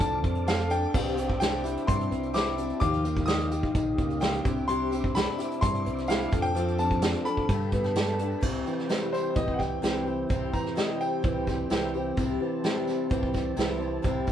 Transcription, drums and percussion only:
0.00 kick, closed hi-hat, tambourine
0.13 tambourine
0.24 kick, closed hi-hat
0.35 closed hi-hat
0.47 snare, closed hi-hat, tambourine
0.59 snare, closed hi-hat
0.70 closed hi-hat, tambourine
0.83 tambourine
0.94 kick, crash
1.17 closed hi-hat, tambourine
1.29 kick
1.41 snare, closed hi-hat, tambourine
1.53 tambourine
1.64 closed hi-hat, tambourine
1.77 closed hi-hat
1.88 kick, closed hi-hat, tambourine
2.01 closed hi-hat
2.11 closed hi-hat, tambourine
2.23 closed hi-hat, tambourine
2.34 snare, closed hi-hat, tambourine
2.46 snare, closed hi-hat
2.58 closed hi-hat, tambourine
2.70 closed hi-hat, tambourine
2.81 kick, closed hi-hat
2.94 closed hi-hat
3.05 closed hi-hat, tambourine
3.16 kick, closed hi-hat, tambourine
3.27 snare, closed hi-hat, tambourine
3.39 closed hi-hat
3.51 closed hi-hat, tambourine
3.63 kick
3.75 kick, closed hi-hat, tambourine
3.98 kick, closed hi-hat, tambourine
4.10 closed hi-hat, tambourine
4.21 snare, closed hi-hat, tambourine
4.34 closed hi-hat
4.45 kick, closed hi-hat, tambourine
4.56 tambourine
4.69 closed hi-hat
4.92 closed hi-hat, tambourine
5.04 kick, tambourine
5.15 snare, closed hi-hat, tambourine
5.38 closed hi-hat, tambourine
5.51 closed hi-hat
5.62 kick, closed hi-hat, tambourine
5.75 closed hi-hat
5.85 closed hi-hat, tambourine
5.96 snare, closed hi-hat, tambourine
6.08 snare, closed hi-hat, tambourine
6.22 closed hi-hat
6.32 kick, closed hi-hat, tambourine
6.45 closed hi-hat
6.55 closed hi-hat, tambourine
6.68 closed hi-hat
6.78 closed hi-hat, tambourine
6.91 kick, closed hi-hat
7.02 snare, closed hi-hat, tambourine
7.14 closed hi-hat, tambourine
7.26 closed hi-hat
7.37 kick
7.49 kick, closed hi-hat, tambourine
7.61 tambourine
7.72 kick, closed hi-hat, tambourine
7.84 snare, closed hi-hat
7.95 snare, closed hi-hat, tambourine
8.07 snare, closed hi-hat
8.19 closed hi-hat
8.32 tambourine
8.43 kick, crash, tambourine
8.67 tambourine
8.79 snare
8.89 snare, closed hi-hat, tambourine
9.13 snare, tambourine
9.36 kick, closed hi-hat, tambourine
9.48 kick
9.60 kick, snare, tambourine
9.83 snare, closed hi-hat, tambourine
10.07 tambourine
10.30 kick, closed hi-hat, tambourine
10.54 kick, tambourine
10.66 snare
10.77 snare, closed hi-hat, tambourine
11.01 tambourine
11.24 kick, closed hi-hat, tambourine
11.47 kick, snare, tambourine
11.70 snare, closed hi-hat, tambourine
11.94 tambourine
12.17 kick, closed hi-hat, tambourine
12.64 snare, closed hi-hat, tambourine
12.87 snare, tambourine
13.10 kick, closed hi-hat, tambourine
13.23 kick
13.34 kick, snare, tambourine
13.57 snare, closed hi-hat, tambourine
13.80 tambourine
14.04 kick, closed hi-hat, tambourine
14.27 kick, tambourine

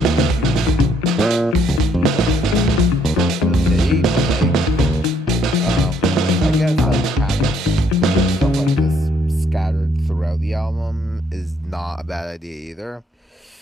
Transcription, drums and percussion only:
0.05 snare, closed hi-hat
0.18 snare, closed hi-hat
0.30 kick, closed hi-hat
0.44 snare
0.56 snare, open hi-hat
0.69 kick, closed hi-hat
0.80 kick, closed hi-hat
1.06 snare, closed hi-hat
1.19 snare, closed hi-hat
1.31 closed hi-hat
1.55 kick, open hi-hat
1.69 closed hi-hat
1.80 kick, closed hi-hat
2.05 snare, closed hi-hat
2.19 snare, closed hi-hat
2.30 kick, closed hi-hat
2.43 snare
2.55 snare, closed hi-hat
2.68 kick, snare
2.79 kick, closed hi-hat
3.05 closed hi-hat
3.18 snare
3.30 closed hi-hat
3.54 kick, open hi-hat
3.67 kick
3.79 kick, snare, closed hi-hat
4.04 snare, closed hi-hat
4.17 snare, closed hi-hat
4.29 kick, snare
4.43 mid tom
4.55 snare
4.67 kick
4.79 kick, snare, closed hi-hat
4.93 closed hi-hat
5.04 closed hi-hat
5.29 closed hi-hat
5.43 snare
5.54 open hi-hat
5.68 snare, closed hi-hat
5.79 kick, closed hi-hat
5.92 closed hi-hat
6.04 snare, closed hi-hat
6.17 snare
6.29 snare, closed hi-hat
6.41 kick, snare
6.53 closed hi-hat
6.67 closed hi-hat
6.78 kick, closed hi-hat
6.92 snare, closed hi-hat
7.04 snare, closed hi-hat
7.17 kick
7.29 closed hi-hat
7.43 snare
7.54 open hi-hat
7.78 kick, closed hi-hat
7.93 closed hi-hat
8.03 snare, closed hi-hat
8.16 kick, snare, closed hi-hat
8.28 closed hi-hat
8.41 kick, closed hi-hat
8.54 closed hi-hat
8.68 closed hi-hat

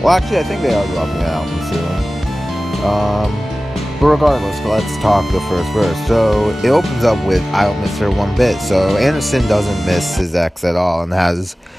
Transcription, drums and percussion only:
0.18 kick, ride
0.44 ride
0.70 snare, ride
0.95 ride
1.20 kick, ride
1.47 ride
1.72 snare, ride
1.98 kick, ride
2.23 kick, ride
2.48 ride
2.73 snare, ride
2.99 ride
3.24 kick, ride
3.50 ride
3.76 snare, ride
4.01 kick, ride
4.27 kick, crash
4.52 ride
4.78 snare, ride
5.05 ride
5.30 kick, ride
5.57 ride
5.82 snare, ride
6.07 kick, ride
6.32 kick, ride
6.58 ride
6.84 snare, ride
7.09 ride
7.35 kick, ride
7.60 ride
7.85 snare, ride
8.11 kick, ride
8.36 kick, ride
8.63 ride
8.89 snare, ride
9.14 ride
9.40 kick, ride
9.66 ride
9.91 snare, ride
10.17 kick, ride

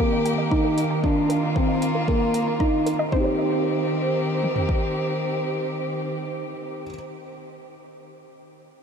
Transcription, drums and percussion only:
0.26 closed hi-hat
0.51 kick
0.78 closed hi-hat
1.04 kick
1.30 closed hi-hat
1.56 kick
1.82 closed hi-hat
2.08 kick
2.34 closed hi-hat
2.60 kick
2.87 closed hi-hat
3.12 kick
4.43 mid tom
4.56 floor tom
4.69 kick

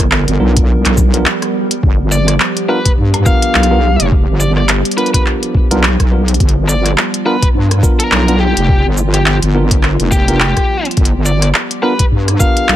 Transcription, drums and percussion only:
0.11 clap
0.28 closed hi-hat
0.57 kick, closed hi-hat
0.85 clap, closed hi-hat
0.97 kick, shaker
1.14 closed hi-hat
1.26 clap
1.42 cross-stick, closed hi-hat
1.71 closed hi-hat
1.83 kick
2.12 shaker
2.28 cross-stick, closed hi-hat
2.40 clap
2.57 closed hi-hat
2.85 kick, closed hi-hat
3.14 cross-stick, closed hi-hat
3.26 kick, shaker
3.42 closed hi-hat
3.55 clap
3.63 closed hi-hat
4.00 closed hi-hat
4.12 kick
4.40 shaker
4.57 cross-stick
4.69 clap, closed hi-hat
4.85 closed hi-hat
4.91 closed hi-hat
4.98 closed hi-hat
5.06 closed hi-hat
5.14 kick, closed hi-hat
5.26 clap
5.43 closed hi-hat
5.55 kick
5.71 closed hi-hat
5.83 clap
6.00 kick, cross-stick, closed hi-hat
6.28 closed hi-hat
6.34 closed hi-hat
6.40 kick, closed hi-hat
6.49 closed hi-hat
6.69 shaker
6.86 cross-stick, closed hi-hat
6.98 clap
7.14 closed hi-hat
7.42 kick, closed hi-hat
7.71 cross-stick, closed hi-hat
7.83 kick, shaker
8.00 closed hi-hat
8.12 clap
8.28 closed hi-hat
8.57 closed hi-hat
8.69 kick
8.97 shaker
9.14 cross-stick, closed hi-hat
9.26 clap
9.43 closed hi-hat
9.71 kick, closed hi-hat
9.83 clap
10.00 closed hi-hat
10.12 kick, shaker
10.28 closed hi-hat
10.40 clap
10.57 kick, cross-stick, closed hi-hat
10.85 closed hi-hat
10.91 closed hi-hat
10.97 kick, closed hi-hat
11.05 closed hi-hat
11.26 shaker
11.42 cross-stick, closed hi-hat
11.54 clap
11.71 closed hi-hat
11.99 kick, closed hi-hat
12.28 cross-stick, closed hi-hat
12.40 kick, shaker
12.57 closed hi-hat
12.69 clap

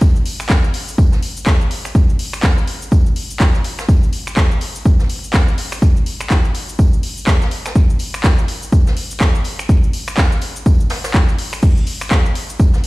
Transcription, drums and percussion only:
0.01 kick, tambourine, cabasa
0.16 cabasa
0.26 open hi-hat, tambourine
0.40 finger snap, cabasa
0.50 kick, snare, clap, tambourine, cabasa
0.64 cabasa
0.74 open hi-hat, tambourine
0.88 cabasa
0.98 kick, tambourine, cabasa
1.12 snare, cabasa
1.22 open hi-hat, tambourine
1.37 cabasa
1.46 kick, snare, clap, tambourine, cabasa
1.61 cabasa
1.71 open hi-hat, tambourine
1.85 finger snap, closed hi-hat, cabasa
1.95 kick, tambourine, cabasa
2.09 cabasa
2.19 open hi-hat, tambourine
2.33 finger snap, cabasa
2.43 kick, snare, clap, tambourine, cabasa
2.58 cabasa
2.67 open hi-hat, tambourine
2.82 cabasa
2.92 kick, tambourine, cabasa
3.06 cabasa
3.16 open hi-hat, tambourine
3.30 cabasa
3.39 kick, snare, clap, tambourine, cabasa
3.55 snare, cabasa
3.64 open hi-hat, tambourine
3.79 finger snap, snare, cabasa
3.89 kick, tambourine, cabasa
4.03 cabasa
4.13 open hi-hat, tambourine
4.27 finger snap, cabasa
4.36 kick, snare, clap, tambourine, cabasa
4.51 cabasa
4.61 open hi-hat, tambourine
4.76 cabasa
4.85 kick, tambourine, cabasa
4.99 snare, cabasa
5.09 open hi-hat, tambourine
5.24 cabasa
5.33 kick, snare, clap, tambourine, cabasa
5.48 cabasa
5.58 open hi-hat, tambourine
5.72 finger snap, closed hi-hat, cabasa
5.82 kick, tambourine, cabasa
5.96 cabasa
6.06 open hi-hat, tambourine
6.21 finger snap, cabasa
6.30 kick, snare, clap, tambourine, cabasa
6.45 cabasa
6.55 open hi-hat, tambourine
6.69 cabasa
6.79 kick, tambourine, cabasa
6.93 cabasa
7.03 open hi-hat, tambourine
7.17 cabasa
7.27 kick, snare, clap, tambourine, cabasa
7.42 snare, cabasa
7.51 open hi-hat, tambourine
7.66 finger snap, snare, cabasa
7.76 kick, tambourine, cabasa
7.90 cabasa
7.99 open hi-hat, tambourine
8.14 finger snap, cabasa
8.24 kick, snare, clap, tambourine, cabasa
8.38 cabasa
8.48 open hi-hat, tambourine
8.63 cabasa
8.72 kick, tambourine, cabasa
8.87 snare, cabasa
8.97 open hi-hat, tambourine
9.11 cabasa
9.21 kick, snare, clap, tambourine, cabasa
9.35 cabasa
9.44 open hi-hat, tambourine
9.59 finger snap, closed hi-hat, cabasa
9.69 kick, tambourine, cabasa
9.84 cabasa
9.93 open hi-hat, tambourine
10.08 finger snap, cabasa
10.17 kick, snare, clap, tambourine, cabasa
10.32 cabasa
10.41 open hi-hat, tambourine
10.56 cabasa
10.66 kick, tambourine, cabasa
10.80 cabasa
10.90 snare, open hi-hat, tambourine
11.04 snare, tambourine, cabasa
11.14 kick, clap, cabasa
11.29 cabasa
11.39 open hi-hat, tambourine
11.53 finger snap, cabasa
11.62 kick, crash, tambourine, cabasa
11.77 cabasa
11.87 open hi-hat, tambourine
12.01 finger snap, cabasa
12.11 kick, snare, clap, tambourine, cabasa
12.25 cabasa
12.35 open hi-hat, tambourine
12.50 cabasa
12.60 kick, tambourine, cabasa
12.73 snare, cabasa
12.84 open hi-hat

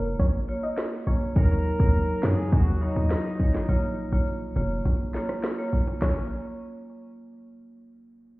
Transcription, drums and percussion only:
0.20 kick, closed hi-hat
0.78 cross-stick, snare, closed hi-hat
1.36 kick, closed hi-hat, high bongo
1.80 kick
1.94 closed hi-hat
2.23 cross-stick, snare, high bongo, low bongo
2.52 kick, closed hi-hat, high bongo
2.96 high bongo
3.11 cross-stick, snare, closed hi-hat
3.40 kick, low bongo
3.55 snare, high bongo
3.69 closed hi-hat, high bongo
4.27 closed hi-hat
4.56 high bongo, low bongo
4.86 closed hi-hat, high bongo
5.14 snare
5.29 cross-stick, high bongo
5.44 cross-stick, snare, closed hi-hat
5.73 low bongo
5.87 high bongo
6.02 kick, snare, clap, high bongo

